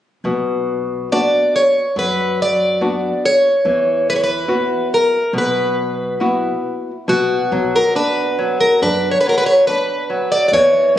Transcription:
0.24 1.36 B1 medium
0.24 1.09 B2 soft
1.12 1.80 B3 soft
1.12 1.80 D4 soft
1.12 1.80 F#4 soft
1.12 1.55 D5 medium
1.56 1.98 C#5 medium
1.96 3.06 F#2 medium
1.96 2.79 F#3 soft
1.96 2.41 B4 medium
2.42 3.25 D5 medium
2.81 3.48 B3 soft
2.81 3.49 D4 soft
2.81 3.49 F#4 soft
3.26 4.09 C#5 medium
3.65 4.74 E2 medium
3.65 4.46 E3 medium
4.10 4.15 B4 medium
4.16 4.21 C#5 medium
4.24 4.88 B4 medium
4.48 5.16 B3 soft
4.48 5.16 E4 soft
4.48 5.16 F#4 soft
4.94 5.32 A#4 medium
5.33 6.47 B1 medium
5.33 6.18 B2 medium
5.38 6.62 B4 medium
6.20 6.90 B3 soft
6.20 6.90 E4 soft
6.20 6.91 F#4 soft
7.08 7.36 B1 medium
7.08 10.49 B2 medium
7.08 7.76 F#4 medium
7.52 7.80 B1 medium
7.52 7.94 F#3 soft
7.76 7.95 A#4 medium
7.95 8.37 D4 soft
7.95 8.60 B4 medium
8.39 8.81 F#3 soft
8.61 8.82 A#4 medium
8.82 9.10 F#2 medium
8.82 9.24 D4 soft
8.82 9.11 B4 medium
9.11 9.20 C#5 medium
9.21 9.29 B4 medium
9.26 9.67 F#3 soft
9.26 9.37 A#4 medium
9.38 9.46 B4 medium
9.46 9.67 C#5 medium
9.67 10.09 D4 soft
9.67 10.31 B4 medium
10.10 10.51 F#3 soft
10.32 10.47 D5 medium
10.48 10.53 D5 medium
10.53 10.81 E2 medium
10.53 10.98 E3 medium
10.53 10.97 C#5 medium

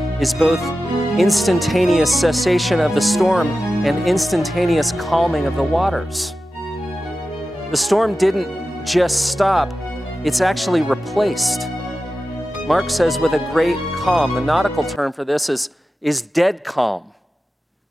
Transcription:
0.00 0.31 B1 medium
0.00 0.13 F#3 medium
0.00 0.36 D#4 medium
0.00 0.12 D#5 medium
0.00 0.12 F#5 medium
0.11 0.24 F#5 medium
0.24 0.37 D#5 medium
0.36 1.32 F1 medium
0.36 0.60 D#4 loud
0.36 0.86 F4 medium
0.36 0.82 F5 medium
0.36 0.59 D#6 medium
0.61 0.69 C#4 medium
0.61 0.69 C#6 medium
0.86 1.11 B3 loud
0.86 1.36 G#4 medium
0.86 1.35 F5 medium
0.86 1.10 B5 medium
1.10 1.36 G#3 loud
1.10 1.36 G#5 medium
1.35 1.86 F#1 medium
1.35 1.85 A#3 loud
1.35 1.61 F#4 medium
1.35 1.61 D#5 medium
1.35 1.86 A#5 medium
1.61 1.70 D#4 medium
1.61 1.69 C#5 medium
1.85 2.37 B1 medium
1.85 2.85 B3 medium
1.85 1.94 D#4 loud
1.85 2.35 B4 medium
1.85 2.11 D#6 medium
2.11 2.19 C#4 loud
2.11 2.19 C#6 medium
2.36 2.87 A#1 medium
2.36 2.45 B3 medium
2.36 2.85 B4 medium
2.36 2.45 B5 medium
2.62 2.87 F#3 medium
2.62 2.87 F#5 medium
2.86 3.37 G#1 medium
2.86 3.36 G#3 loud
2.86 3.12 D#4 medium
2.86 3.35 B4 medium
2.86 3.37 G#5 medium
3.12 3.20 F4 medium
3.37 4.37 A#1 medium
3.37 3.61 A#3 loud
3.37 4.37 D#4 medium
3.37 3.86 F#4 medium
3.37 3.62 A#5 medium
3.62 3.87 G#3 medium
3.62 3.87 G#5 medium
3.87 3.95 F#3 medium
3.87 4.39 F#4 medium
3.87 4.13 F#5 medium
4.13 4.21 D#3 medium
4.13 4.39 D#5 medium
4.39 4.92 A#1 medium
4.39 4.47 D3 medium
4.39 4.93 F4 medium
4.39 4.92 G#4 medium
4.39 4.66 D5 medium
4.66 4.93 F3 medium
4.66 4.93 F5 medium
4.92 6.33 D#2 medium
4.92 6.01 D#3 medium
4.92 6.33 F#4 medium
4.92 6.24 F#4 medium
4.92 5.98 D#5 medium
6.53 7.51 D#2 soft
6.53 7.51 D#3 soft
6.53 7.01 A#3 soft
6.53 7.00 F#4 soft
6.53 7.01 F#4 soft
6.53 6.77 A#5 medium
6.79 7.04 G#5 medium
7.04 7.55 D#4 soft
7.04 8.05 G#4 soft
7.04 7.55 A#4 soft
7.04 7.29 F#5 medium
7.29 7.54 D#5 soft
7.54 8.05 D2 soft
7.54 8.05 D3 soft
7.54 8.04 F4 soft
7.54 8.04 D5 soft
7.54 7.80 F5 medium
7.80 7.88 G#5 medium
8.05 9.03 D#2 soft
8.05 9.04 D#3 soft
8.05 8.31 D#4 soft
8.05 8.55 F#4 soft
8.05 8.55 A#4 soft
8.05 9.28 F#5 medium
8.31 8.56 C#4 soft
8.55 8.81 B3 soft
8.55 9.06 D#4 soft
8.55 8.80 F#4 soft
8.80 9.05 A#3 soft
8.80 9.05 G#4 soft
9.05 9.55 C#2 soft
9.05 9.55 C#3 soft
9.05 9.55 A#3 soft
9.05 9.54 F#4 soft
9.05 9.29 A#4 soft
9.30 9.55 C#5 soft
9.55 10.56 B1 soft
9.55 10.56 B2 soft
9.55 10.04 B3 soft
9.55 11.50 F#4 soft
9.55 10.06 B4 soft
9.55 9.63 G#5 medium
9.80 10.05 F#5 medium
10.05 10.54 B3 soft
10.05 10.56 D#5 medium
10.05 10.13 F5 medium
10.30 10.38 D#5 medium
10.56 11.05 A#1 medium
10.56 11.05 A#2 medium
10.56 11.05 C#4 soft
10.56 11.04 C#5 medium
10.56 10.80 E5 medium
10.80 10.88 G#5 medium
11.05 12.53 B1 medium
11.05 12.53 B2 medium
11.05 11.29 D#4 medium
11.05 11.53 B4 medium
11.05 12.26 F#5 medium
11.30 11.53 D#4 soft
11.53 12.02 D#4 medium
11.53 11.61 D#5 medium
11.79 12.03 C#5 medium
12.03 12.53 B3 medium
12.03 12.52 D#4 medium
12.03 12.11 B4 medium
12.28 13.51 D#5 medium
12.53 13.50 F1 medium
12.53 13.50 F2 medium
12.53 13.00 B3 medium
12.53 13.00 G#4 medium
12.53 12.62 D#6 medium
12.79 12.87 C#6 medium
13.04 13.12 B3 medium
13.04 13.53 G#4 medium
13.04 13.28 B5 medium
13.28 13.53 C#4 soft
13.28 13.54 G#5 medium
13.53 14.03 F#1 medium
13.53 14.03 F#2 medium
13.53 14.03 D#4 medium
13.53 14.03 A#4 medium
13.53 14.05 C#5 medium
13.53 13.78 A#5 medium
13.79 14.04 C#6 medium
14.04 14.55 B1 medium
14.04 14.55 B2 medium
14.04 14.54 D#4 medium
14.04 14.53 B4 medium
14.04 14.96 B4 medium
14.04 14.30 D#6 medium
14.30 14.38 C#6 medium
14.55 14.96 A#1 medium
14.55 14.96 A#2 medium
14.55 14.96 D#4 medium
14.55 14.96 B4 medium
14.55 14.63 B5 medium
14.80 14.88 F#5 medium

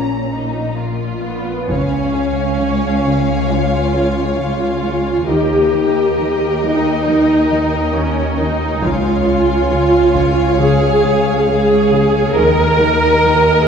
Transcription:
0.00 1.43 A#1 soft
0.00 1.43 A#2 soft
0.00 0.26 C#4 soft
0.00 0.76 A#5 soft
0.32 0.77 D#4 soft
0.77 1.69 F4 soft
1.22 1.65 B3 soft
1.67 5.24 C#2 soft
1.67 1.96 C#3 soft
1.67 3.48 C#4 soft
1.67 5.25 C#5 soft
1.67 5.25 F5 soft
1.67 5.24 G#5 soft
1.67 taiko soft
2.15 2.41 C#3 soft
2.59 2.86 C#3 soft
3.05 3.31 C#3 soft
3.49 3.76 C#3 soft
3.49 4.38 F4 soft
3.94 4.21 C#3 soft
4.39 4.66 C#3 soft
4.39 5.26 F4 soft
4.84 5.11 C#3 soft
5.27 8.79 D#2 soft
5.27 5.55 D#3 soft
5.27 6.59 G4 soft
5.27 8.79 A#4 soft
5.27 8.78 D#5 soft
5.27 8.79 G5 soft
5.73 6.00 D#3 soft
6.18 6.44 D#3 soft
6.63 6.89 D#3 soft
6.63 7.95 D#4 soft
7.07 7.33 D#3 soft
7.51 7.78 D#3 soft
7.95 8.21 D#3 soft
7.95 8.39 C#4 soft
8.38 8.65 D#3 soft
8.38 8.83 D#4 soft
8.81 12.32 C#2 soft
8.81 9.09 C#3 soft
8.81 10.59 F4 medium
8.81 12.32 C#5 soft
8.81 12.31 F5 soft
8.81 12.31 G#5 soft
8.81 taiko soft
9.26 9.53 C#3 soft
9.71 9.97 C#3 soft
10.14 10.41 C#3 soft
10.14 taiko soft
10.59 10.86 C#3 soft
10.59 11.46 G#4 medium
11.03 11.30 C#3 soft
11.47 11.74 C#3 soft
11.47 12.34 G#4 medium
11.92 12.19 C#3 soft
12.34 13.67 D#2 soft
12.34 12.62 D#3 medium
12.34 13.67 A#4 medium
12.34 13.67 A#4 soft
12.34 13.67 D#5 soft
12.34 13.67 G5 soft
12.80 13.06 D#3 soft
13.24 13.50 D#3 soft

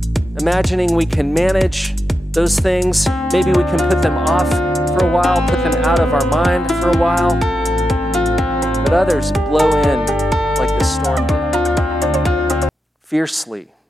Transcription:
0.00 1.10 A1 medium
0.00 closed hi-hat soft
0.16 kick medium
0.16 closed hi-hat soft
0.39 closed hi-hat medium
0.52 closed hi-hat soft
0.64 kick medium
0.64 closed hi-hat soft
0.88 closed hi-hat medium
1.01 closed hi-hat soft
1.13 3.04 G1 medium
1.13 kick medium
1.13 closed hi-hat soft
1.37 closed hi-hat medium
1.49 closed hi-hat soft
1.61 kick medium
1.61 closed hi-hat soft
1.85 closed hi-hat medium
1.98 closed hi-hat soft
2.10 kick medium
2.10 closed hi-hat soft
2.34 closed hi-hat medium
2.46 closed hi-hat soft
2.58 kick medium
2.58 closed hi-hat soft
2.82 closed hi-hat medium
2.94 closed hi-hat soft
3.06 4.97 D2 medium
3.06 3.29 C4 medium
3.06 kick medium
3.06 closed hi-hat soft
3.30 closed hi-hat medium
3.42 closed hi-hat soft
3.54 3.78 D4 medium
3.54 kick medium
3.54 closed hi-hat soft
3.78 3.93 F4 medium
3.78 closed hi-hat medium
3.91 closed hi-hat soft
4.02 4.26 C4 medium
4.02 kick medium
4.02 closed hi-hat soft
4.27 4.41 D4 medium
4.27 closed hi-hat medium
4.39 closed hi-hat soft
4.51 4.65 F4 medium
4.51 kick loud
4.51 closed hi-hat soft
4.75 closed hi-hat medium
4.87 closed hi-hat soft
4.99 6.91 A1 medium
4.99 5.14 B3 medium
4.99 kick medium
4.99 closed hi-hat soft
5.23 5.38 C4 medium
5.23 closed hi-hat medium
5.36 closed hi-hat soft
5.48 5.62 B3 medium
5.48 kick medium
5.48 closed hi-hat soft
5.72 5.87 B3 medium
5.72 closed hi-hat medium
5.84 closed hi-hat soft
5.96 6.20 B3 medium
5.96 kick medium
5.96 closed hi-hat soft
6.20 closed hi-hat medium
6.32 closed hi-hat soft
6.45 6.68 C4 medium
6.45 kick medium
6.45 closed hi-hat soft
6.69 6.83 E4 medium
6.69 closed hi-hat medium
6.81 closed hi-hat soft
6.93 8.84 A1 medium
6.93 7.16 C4 medium
6.93 kick medium
6.93 closed hi-hat soft
7.17 7.31 F4 medium
7.17 closed hi-hat medium
7.30 closed hi-hat soft
7.41 7.56 A4 medium
7.41 kick medium
7.41 closed hi-hat soft
7.65 closed hi-hat medium
7.78 closed hi-hat soft
7.90 8.04 C4 medium
7.90 kick medium
7.90 closed hi-hat soft
8.14 8.28 F4 medium
8.14 closed hi-hat medium
8.26 closed hi-hat soft
8.38 8.52 C4 medium
8.38 kick medium
8.38 closed hi-hat soft
8.62 8.77 C4 medium
8.62 closed hi-hat medium
8.74 closed hi-hat soft
8.86 10.78 G1 medium
8.86 9.10 D4 medium
8.86 kick medium
8.86 closed hi-hat soft
9.10 closed hi-hat medium
9.23 closed hi-hat soft
9.35 9.58 G4 medium
9.35 kick medium
9.35 closed hi-hat soft
9.59 9.73 A4 medium
9.59 closed hi-hat medium
9.72 closed hi-hat soft
9.83 10.07 D4 medium
9.83 kick medium
9.83 closed hi-hat soft
10.07 10.22 G4 medium
10.07 closed hi-hat medium
10.19 closed hi-hat soft
10.32 10.46 A4 medium
10.32 kick medium
10.32 closed hi-hat soft
10.56 closed hi-hat medium
10.68 closed hi-hat soft
10.80 12.69 D2 medium
10.80 11.04 C4 medium
10.80 10.89 A5 medium
10.80 kick medium
10.80 closed hi-hat soft
11.04 11.13 F5 medium
11.04 closed hi-hat medium
11.17 11.25 D5 loud
11.17 closed hi-hat soft
11.29 11.52 D4 medium
11.29 11.34 C5 medium
11.29 kick medium
11.29 closed hi-hat soft
11.53 11.67 F4 medium
11.53 11.62 A5 medium
11.53 closed hi-hat medium
11.65 11.77 F5 medium
11.65 closed hi-hat soft
11.77 12.00 C4 medium
11.77 11.86 D5 medium
11.77 kick medium
11.77 closed hi-hat soft
12.02 12.15 D4 medium
12.02 12.10 C5 medium
12.02 closed hi-hat medium
12.14 12.22 C5 loud
12.14 closed hi-hat soft
12.25 12.40 F4 medium
12.25 12.31 F5 medium
12.25 kick loud
12.25 closed hi-hat soft
12.50 12.64 C4 medium
12.50 12.58 D5 medium
12.50 closed hi-hat medium
12.62 12.69 C5 medium
12.62 closed hi-hat soft

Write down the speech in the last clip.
imagining we can manage those things. Maybe we can put them off for a while, put them out of our mind for a while. But others blow in like this storm did fiercely,